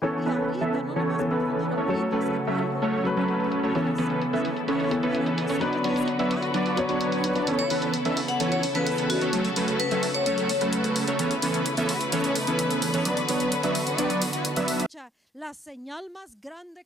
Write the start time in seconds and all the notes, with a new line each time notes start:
0.02 C#3 E3 B3 C#4 E4 A4 C#5, closed hi-hat
0.14 closed hi-hat
0.26 E3 B3 C#4 A4 B4, closed hi-hat
0.38 closed hi-hat
0.49 closed hi-hat
0.61 E3 B3 C#4 A4 E5, closed hi-hat
0.73 closed hi-hat
0.84 closed hi-hat
0.96 E3 B3 C#4 A4 C#5, closed hi-hat
1.08 closed hi-hat
1.19 E3 B3 C#4 A4, closed hi-hat
1.31 E3 B3 C#4 A4 B4, closed hi-hat
1.42 closed hi-hat
1.54 closed hi-hat
1.66 closed hi-hat
1.77 E3 B3 C#4 A4 C#5, closed hi-hat
1.88 F#3 A3 C#4 F#4 A4 C#5, closed hi-hat
2.00 closed hi-hat
2.12 F#3 A3 C#4 A4 B4, closed hi-hat
2.24 closed hi-hat
2.35 closed hi-hat
2.47 F#3 A3 C#4 A4 E5, closed hi-hat
2.59 closed hi-hat
2.70 closed hi-hat
2.82 F#3 A3 C#4 A4 C#5, closed hi-hat
2.94 closed hi-hat
3.04 F#3 A3 C#4 B4, closed hi-hat
3.17 F#3 A3 C#4 A4 B4, closed hi-hat
3.28 closed hi-hat
3.40 closed hi-hat
3.52 closed hi-hat
3.63 F#3 A3 C#4 A4 C#5, closed hi-hat
3.74 E3 B3 C#4 E4 A4 C#5, closed hi-hat
3.87 closed hi-hat
3.98 E3 B3 C#4 A4 B4, closed hi-hat
4.10 closed hi-hat
4.22 closed hi-hat
4.33 E3 B3 C#4 A4 E5, closed hi-hat
4.45 closed hi-hat
4.57 closed hi-hat
4.68 E3 B3 C#4 A4 C#5, closed hi-hat
4.80 closed hi-hat
4.91 E3 B3 C#4 A4, closed hi-hat
5.03 E3 B3 C#4 A4 B4, closed hi-hat
5.15 closed hi-hat
5.26 closed hi-hat
5.38 closed hi-hat
5.49 E3 B3 C#4 A4 C#5, closed hi-hat
5.60 D3 F#3 B3 D4 F#4 B4 D5, closed hi-hat
5.73 closed hi-hat
5.84 F#3 B3 D4 B4 C#5, closed hi-hat
5.96 closed hi-hat
6.08 closed hi-hat
6.19 F#3 B3 D4 B4 E5, closed hi-hat
6.31 closed hi-hat
6.42 closed hi-hat
6.54 F#3 B3 D4 B4 D5, closed hi-hat
6.66 closed hi-hat
6.76 F#3 B3 D4 C#5, closed hi-hat
6.89 F#3 B3 D4 B4 C#5, closed hi-hat
7.01 closed hi-hat
7.12 closed hi-hat
7.24 closed hi-hat
7.35 F#3 B3 D4 B4 D5, closed hi-hat
7.47 C#3 E3 B3 C#4 E4 A4 C#5, closed hi-hat
7.59 C#5, closed hi-hat
7.70 E3 B3 C#4 A4 B4, open hi-hat
7.82 closed hi-hat
7.94 closed hi-hat
8.05 E3 B3 C#4 A4 E5, closed hi-hat
8.17 open hi-hat
8.28 F#5, closed hi-hat
8.40 E3 B3 C#4 A4 C#5 F#5, closed hi-hat
8.52 C#5, closed hi-hat
8.63 open hi-hat
8.75 E3 B3 C#4 A4 B4, closed hi-hat
8.87 closed hi-hat
8.98 closed hi-hat
9.10 F#4, open hi-hat
9.21 E3 B3 C#4 A4 C#5, closed hi-hat
9.33 F#3 A3 C#4 F#4 A4 C#5, closed hi-hat
9.45 closed hi-hat
9.56 F#3 A3 C#4 A4 B4, open hi-hat
9.68 closed hi-hat
9.80 B4, closed hi-hat
9.91 F#3 A3 C#4 A4 B4 E5, closed hi-hat
10.03 open hi-hat
10.14 C#5, closed hi-hat
10.26 F#3 A3 C#4 A4 C#5, closed hi-hat
10.38 closed hi-hat
10.49 open hi-hat
10.61 F#3 A3 C#4 A4 B4, closed hi-hat
10.73 closed hi-hat
10.84 closed hi-hat
10.96 open hi-hat
11.08 F#3 A3 C#4 A4 C#5, closed hi-hat
11.19 E3 A3 B3 C#4 E4 A4 B4 C#5, closed hi-hat
11.31 closed hi-hat
11.42 E3 B3 C#4 A4 B4, open hi-hat
11.54 closed hi-hat
11.66 closed hi-hat
11.77 E3 B3 C#4 A4 E5, closed hi-hat
11.89 open hi-hat
12.01 closed hi-hat
12.12 E3 B3 C#4 A4 C#5, closed hi-hat
12.24 closed hi-hat
12.35 open hi-hat
12.47 E3 B3 C#4 A4 B4, closed hi-hat
12.59 closed hi-hat
12.71 closed hi-hat
12.82 open hi-hat
12.94 E3 B3 C#4 A4 C#5, closed hi-hat
13.05 D3 F#3 B3 D4 F#4 B4 D5, closed hi-hat
13.17 closed hi-hat
13.29 F#3 B3 D4 B4 C#5, open hi-hat
13.40 closed hi-hat
13.52 closed hi-hat
13.63 F#3 B3 D4 B4 E5, closed hi-hat
13.75 open hi-hat
13.87 closed hi-hat
13.98 F#3 B3 D4 B4 D5, closed hi-hat
14.10 closed hi-hat
14.22 open hi-hat
14.33 closed hi-hat
14.45 closed hi-hat
14.56 F#3 B3 D4 B4 E5, closed hi-hat
14.68 open hi-hat
14.80 closed hi-hat